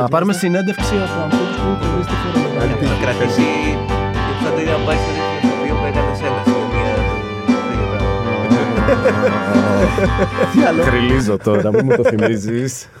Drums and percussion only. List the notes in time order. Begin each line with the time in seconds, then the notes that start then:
0.80 kick, closed hi-hat
1.06 closed hi-hat
1.32 snare, closed hi-hat
1.57 kick, closed hi-hat
1.83 kick, closed hi-hat
2.09 kick, closed hi-hat
2.35 snare, closed hi-hat
2.60 kick, closed hi-hat
2.85 kick, closed hi-hat
3.12 closed hi-hat
3.26 snare
3.38 snare, closed hi-hat
3.63 kick, closed hi-hat
3.89 kick, closed hi-hat
4.14 kick, closed hi-hat
4.40 snare
4.66 kick
4.79 kick
4.91 kick, crash
5.43 snare, open hi-hat
5.69 kick
5.94 kick, open hi-hat
6.46 snare, open hi-hat
6.71 kick
6.84 snare
6.97 kick, open hi-hat
7.48 snare, open hi-hat
7.74 kick
7.99 kick, open hi-hat
8.50 snare, open hi-hat
8.77 kick
8.91 snare
9.03 open hi-hat
9.54 snare, open hi-hat
9.80 kick
10.05 kick, open hi-hat
10.57 snare, open hi-hat
10.83 kick
11.09 kick, open hi-hat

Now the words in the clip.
Να πάρουμε θυμάστε; συνέντευξη από ανθρώπους που έχουν κερδίσει τη φορολοταρία. Καλή Θα τύχη, κρατήσει. Θα το είδα να πάρεις συνέντευξη με τον ηθοποιό που έκανε σένα στην ταινία του. Το ίδιο πράγμα. Τι άλλο; Χρυλίζω τώρα, μην μου το θυμίζεις.